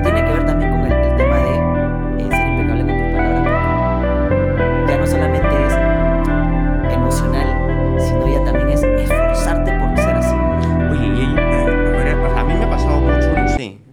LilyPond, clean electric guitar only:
\new Staff \with { instrumentName = "Clean electric guitar" } { \time 4/4 \key e \minor \tempo 4 = 106 e'8 d'8 g'8 e'8 e'4 d'4 | e'8 d'8 g'8 e'8 e'4 d'4 | e'8 d'8 g'8 e'8 e'4 d'4 | e'8 d'8 g'8 e'8 e'4 d'4 |
e'8 d'8 g'8 e'8 e'4 d'4 | e'8 d'8 g'8 e'8 e'4 d'4 | }